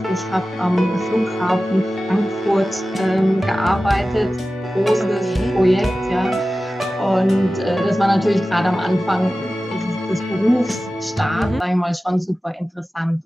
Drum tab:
HH |----------------|x-x-x-x-x-x-x-x-|----------------|
SD |------------o---|----r-------r---|------------o---|
T1 |-------------o--|----------------|----------------|
T2 |--------------o-|----------------|--------------o-|
FT |---------------o|----------------|---------------o|
BD |----------------|o-----o-o-------|----------------|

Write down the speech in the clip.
Ich habe am Flughafen Frankfurt ähm, gearbeitet, großes okay. Projekt, ja. Und äh, das war natürlich gerade am Anfang des Berufsstart, mhm. sage ich mal, schon super interessant.